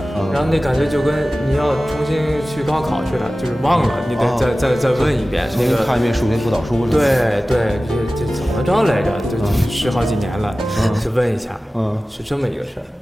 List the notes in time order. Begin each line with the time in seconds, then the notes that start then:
Already playing: D#2 D#3 F#3 C4 F4
0.00 G#3
0.16 F#3 C4 F4, closed hi-hat
0.20 A#3
0.35 F#1, cross-stick, closed hi-hat
0.54 kick, closed hi-hat
0.73 G1 G3 A#3 F4 A4, kick, cross-stick, closed hi-hat
0.77 D4
0.93 closed hi-hat
1.12 closed hi-hat
1.31 D2 A#3 F4 A4, kick, cross-stick, closed hi-hat
1.51 D2 D3 A3, kick, closed hi-hat
1.71 F4 A4, closed hi-hat
1.89 D2, cross-stick, closed hi-hat
2.09 F#3 C4, kick, closed hi-hat
2.28 D2 D3 A3, kick, closed hi-hat
2.48 closed hi-hat
2.67 A#3, cross-stick, closed hi-hat
2.86 A1 F#3 C4 D#4, kick, closed hi-hat
3.05 A1 A2, kick, closed hi-hat
3.10 A3
3.25 F#3 C4 D#4, closed hi-hat
3.29 C4
3.44 D2, cross-stick, closed hi-hat
3.63 A#3 F4 A4, kick, closed hi-hat
3.83 G1 G3, kick, cross-stick, closed hi-hat
3.87 D4
4.02 closed hi-hat
4.21 closed hi-hat
4.41 D2 A#3 F4 A4, kick, cross-stick, closed hi-hat
4.60 D2 D3 A3, kick, closed hi-hat
4.79 F4 A4, closed hi-hat
4.99 G1, cross-stick, closed hi-hat
5.17 G3 C4 D#4, kick, closed hi-hat
5.37 A1 A2, kick, closed hi-hat
5.42 G3
5.57 closed hi-hat
5.76 A3, cross-stick, closed hi-hat
5.95 D#2 A3 C4 F#4, kick, closed hi-hat
5.99 D4
6.14 D2 D3, kick, closed hi-hat
6.34 A3 C4 F#4, closed hi-hat
6.53 A1, cross-stick, closed hi-hat
6.73 A#3 F4 A4, kick, closed hi-hat
6.92 G1 G3 A#3 F4, kick, cross-stick, closed hi-hat
7.11 closed hi-hat
7.31 closed hi-hat
7.50 D2 A#3 F4 A4, kick, cross-stick, closed hi-hat
7.69 D2 D3, kick, closed hi-hat
7.89 A#3 F4 G4 A4, closed hi-hat
8.08 D2 A4, cross-stick, closed hi-hat
8.27 G#3 C4 F4 A#4, kick, closed hi-hat
8.46 D2 D3 G#3 C4 F4, kick, closed hi-hat
8.50 C5
8.66 A#4, closed hi-hat
8.84 G4, cross-stick, closed hi-hat
8.88 G#4
9.04 G#2 G3 B3 F4, kick, closed hi-hat
9.23 C#2 C#3 G3 B3 F4, kick, closed hi-hat
9.42 G3 B3 F4, closed hi-hat
9.62 C#2, cross-stick, closed hi-hat
9.81 F3 A#3 D#4, kick, closed hi-hat
9.99 C2 C3 A#3 D#4 F4 D5, kick, cross-stick, closed hi-hat
10.04 D#5
10.20 closed hi-hat
10.39 closed hi-hat
10.58 G2 F3 A#3 D#4 C5, kick, cross-stick, closed hi-hat
10.78 G2 A#4, kick, closed hi-hat
10.97 closed hi-hat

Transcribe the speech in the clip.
嗯然后那感觉就跟你要重新去高考似的，就是忘了，你得哦再再再问一遍重新那个看一遍数学辅导书。对对，这这怎么着来着？这这嗯十好几年了，嗯就问一下，嗯是这么一个事儿。